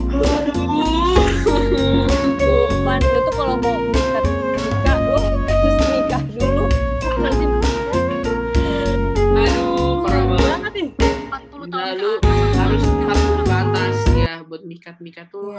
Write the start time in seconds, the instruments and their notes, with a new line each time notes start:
Already playing: upright bass A#1, reed electric piano C#3 G#3 A#3 C4 F4
0.23 kick, snare, closed hi-hat
0.54 upright bass F2, reed electric piano C#3 G#3 A#3 C4 F4, closed hi-hat
0.85 upright bass A#1, closed hi-hat
1.15 upright bass F#1, reed electric piano F#3 G#3 A#3 C#4 F4, hollow-body jazz guitar G#4, muted trumpet G#4, kick, closed hi-hat
1.47 upright bass F#1, muted trumpet A#4, hollow-body jazz guitar A#4, closed hi-hat
1.78 upright bass F#1, closed hi-hat
1.93 reed electric piano F#3 G#3 A#3 C#4 F4
2.09 muted trumpet C#5, hollow-body jazz guitar C#5, kick, snare, closed hi-hat
2.39 upright bass C#2, hollow-body jazz guitar C#5, muted trumpet C#5, closed hi-hat
2.69 upright bass F#1, reed electric piano F#3 G#3 A#3 C#4 F#4, closed hi-hat
3.01 upright bass A#1, hollow-body jazz guitar C5, muted trumpet C5, kick, closed hi-hat
3.32 upright bass A#1, muted trumpet A#4, hollow-body jazz guitar A#4, closed hi-hat
3.46 reed electric piano C#3 G#3 A#3 C4 F4
3.62 upright bass A#1, muted trumpet A#4, hollow-body jazz guitar A#4, closed hi-hat
3.94 muted trumpet C5, hollow-body jazz guitar C5, kick, snare, closed hi-hat
4.23 upright bass F2, reed electric piano C#3 G#3 A#3 C4 G#4, hollow-body jazz guitar C#5, muted trumpet C#5, closed hi-hat
4.39 hollow-body jazz guitar C5
4.43 muted trumpet C5
4.54 upright bass A#1, hollow-body jazz guitar C#5, muted trumpet C#5, snare
4.71 floor tom
4.84 upright bass F#1, reed electric piano F#3 G#3 A#3 C#4 F4, hollow-body jazz guitar D#5, kick, closed hi-hat
4.89 muted trumpet D#5
5.15 upright bass F#1, hollow-body jazz guitar D#5, closed hi-hat
5.20 muted trumpet D#5
5.32 hollow-body jazz guitar C#5, muted trumpet C#5
5.47 upright bass F#1, hollow-body jazz guitar D#5, closed hi-hat
5.51 muted trumpet D#5
5.62 reed electric piano F#3 G#3 A#3 C#4 D#4
5.79 kick, snare, closed hi-hat
6.09 upright bass C#2, closed hi-hat
6.40 upright bass F#1, reed electric piano F#3 G#3 A#3 C#4 F#4, hollow-body jazz guitar C#5, muted trumpet C#5, closed hi-hat
6.71 upright bass A#1, kick, closed hi-hat
7.01 upright bass A#1, hollow-body jazz guitar C5, muted trumpet C5, closed hi-hat
7.17 reed electric piano C#3 G#3 A#3 C4 F4, muted trumpet A#4, hollow-body jazz guitar A#4
7.32 upright bass A#1, muted trumpet G#4, hollow-body jazz guitar G#4, closed hi-hat
7.62 muted trumpet A#4, hollow-body jazz guitar A#4, kick, snare, closed hi-hat
7.92 upright bass F2, reed electric piano C#3 G#3 A#3 C4 F4, muted trumpet C5, hollow-body jazz guitar C5, closed hi-hat
8.08 muted trumpet C#5, hollow-body jazz guitar C#5
8.23 upright bass A#1, muted trumpet A#4, hollow-body jazz guitar A#4, closed hi-hat
8.54 upright bass F#1, reed electric piano F#3 G#3 A#3 C#4 F4, kick, closed hi-hat
8.85 upright bass F#1, closed hi-hat
9.15 upright bass F#1, muted trumpet G#4, hollow-body jazz guitar G#4, closed hi-hat
9.30 reed electric piano F#3 G#3 A#3 C#4 G#4
9.46 muted trumpet F4, hollow-body jazz guitar F4, kick, snare, closed hi-hat
9.77 upright bass C#2, closed hi-hat
10.07 upright bass G#1, reed electric piano F#3 G#3 A#3 C#4 F5, muted trumpet F#4, hollow-body jazz guitar F#4, closed hi-hat
10.38 upright bass A#1, reed electric piano G#3 A#3 C#4, hollow-body jazz guitar G#4 A#4 C#5, muted trumpet A#4, kick, snare
10.99 upright bass A#1, reed electric piano G#3 A#3 C#4, hollow-body jazz guitar G#4 A#4 C#5, muted trumpet A#4, kick, snare
12.22 upright bass G#1, reed electric piano D#3 G#3 A#3 B3 F#4, clean electric guitar F#3 B3 D#4 A#4, muted trumpet G#4, kick, crash
12.53 reed electric piano D#3 G#3 A#3 B3 C#4, muted trumpet F#4, closed hi-hat
12.71 muted trumpet A#4
12.83 upright bass D#2, clean electric guitar F#3 B3 D#4 A#4, muted trumpet G#4, kick, closed hi-hat
13.14 upright bass D#2, clean electric guitar F#3 B3 D#4 A#4, snare, closed hi-hat
13.45 upright bass G#2, reed electric piano D#3 G#3 A#3 B3 F#4, muted trumpet F#4, closed hi-hat
13.62 muted trumpet G#4
13.75 clean electric guitar B3 D#4 A#4, muted trumpet A#4, closed hi-hat
14.06 upright bass G#1, reed electric piano D#3 G#3 A#3 B3 F4, clean electric guitar F#3 B3 D#4 A#4, muted trumpet B4, kick, closed hi-hat